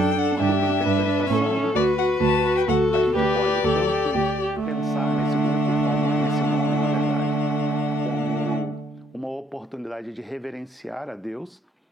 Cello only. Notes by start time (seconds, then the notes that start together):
Already playing: F#2
0.41 G2
0.86 G2
1.30 A2
1.75 D2
2.21 D2
2.68 D2
3.16 D2
3.64 D2
4.15 D2
4.68 D3